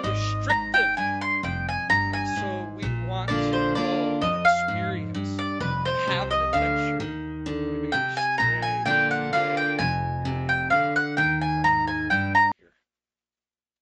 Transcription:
<<
  \new Staff \with { instrumentName = "Mandolin" } { \time 3/4 \key bes \mixolydian \tempo 4 = 129 ees''4 bes''8 g''8 aes''8 c'''8 | g''8 aes''8 bes''8 aes''4~ aes''16 r16 | r4 d''8 c''8 d''4 | ees''8 f''4 r4 d''8 |
b'8 c''4 ees''8 f''4 | r2 g''8 aes''8 | bes''8 aes''8 g''8 ges''8 f''8 g''8 | aes''4. g''8 f''8 ges''8 |
g''8 aes''8 bes''8 aes''8 g''8 bes''8 | }
  \new Staff \with { instrumentName = "Steel-string acoustic guitar" } { \clef bass \time 3/4 \key bes \mixolydian << { r2. | r2. | r4 <d bes d' f'>4 <d bes d' f'>4 | r2. |
r2. | r2. | r4 <d bes d' f'>4 <d bes d' f'>4 | r2. |
r2. | } \\ { aes,4 aes,4 g,4 | f,4 g,4 aes,4 | bes,2 r4 | f,4 aes,4 g,4 |
f,4 c4 d4 | ees4 d4 c4 | bes,2 r4 | f,4 c4 d4 |
ees4 aes,4 g,4 | } >> }
  \new Staff \with { instrumentName = "Upright bass" } { \clef bass \time 3/4 \key bes \mixolydian aes,,2. | f,,4 g,,4 aes,,4 | bes,,2. | f,2. |
f,,4 c,4 d,4 | ees,2. | bes,,2. | f,,2. |
ees,2. | }
>>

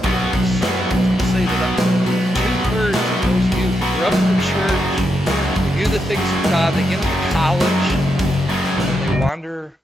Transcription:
<<
  \new Staff \with { instrumentName = "Distorted electric guitar" } { \clef bass \time 4/4 \key b \major \tempo 4 = 103 <b, fis b>8 <b, fis>8 <b, fis b>8 <b, fis>8 <b, fis>8 <b, fis b>8 <b, fis>8 <b, fis>8 | <b, fis b>8 <b, fis>8 <b, fis b>8 <b, fis>8 <b, fis>8 <b, fis b>8 <b, fis>8 <fis, cis fis>8 | <fis, cis fis>8 <fis, cis>8 <fis, cis fis>8 <fis, cis>8 <fis, cis>8 <fis, cis fis>8 <fis, cis>8 <fis, cis>8 | <fis, cis fis>8 <fis, cis>8 <fis, cis fis>8 <fis, cis>8 <fis, cis>8 <fis, cis fis>8 <fis, cis>8 <fis, cis>8 | }
  \new Staff \with { instrumentName = "Distorted electric guitar" } { \clef bass \time 4/4 \key b \major <b, fis b>2.~ <b, fis b>8 <b, fis b>8 | <b, fis b>2.~ <b, fis b>8 <fis, cis fis>8~ | <fis, cis fis>2. <fis, cis fis>8 <fis, cis fis>8~ | <fis, cis fis>2. <fis, cis fis>8 r8 | }
  \new Staff \with { instrumentName = "Overdriven electric guitar" } { \clef bass \time 4/4 \key b \major <b, fis b>8 <b, fis>8 <b, fis b>8 <b, fis>8 <b, fis>8 <b, fis b>8 <b, fis>8 <b, fis>8 | <b, fis b>8 <b, fis>8 <b, fis b>8 <b, fis>8 <b, fis>8 <b, fis b>8 <b, fis>8 <fis, cis fis>8 | <fis, cis fis>8 <fis, cis>8 <fis, cis fis>8 <fis, cis>8 <fis, cis>8 <fis, cis fis>8 <fis, cis>8 <fis, cis>8 | <fis, cis fis>8 <fis, cis>8 <fis, cis fis>8 <fis, cis>8 <fis, cis>8 <fis, cis fis>8 <fis, cis>8 <fis, cis>8 | }
  \new Staff \with { instrumentName = "Picked electric bass" } { \clef bass \time 4/4 \key b \major b,,8 b,,8 fis,8 b,,8 b,,8 b,,8 b,8 b,8 | b,,8 b,,8 b,8 b,,8 b,,4 gis,,8 fis,,8 | fis,,8 fis,,8 cis,8 fis,,8 fis,,8 fis,,8 fis,8 fis,8 | fis,,8 fis,,8 fis,8 fis,,8 fis,,4 ais,,8 b,,8 | }
  \new DrumStaff \with { instrumentName = "Drums" } \drummode { \time 4/4 <hho bd>8 <hho bd>8 <hho sn>8 <hho bd>8 <hho bd>8 hho8 <hho sn>8 hho8 | <hho bd>8 <hho bd>8 <hho sn>8 <hho bd>8 <hho bd>8 hho8 <hho sn>8 hho8 | <hho bd>8 <hho bd>8 <hho sn>8 <hho bd>8 <hho bd>8 hho16 sn16 <hho sn>8 hho16 sn16 | <hho bd>8 <hho bd>8 <hho sn>8 <hho bd>8 <hho bd>8 hho16 sn16 sn8 toml16 tomfh16 | }
>>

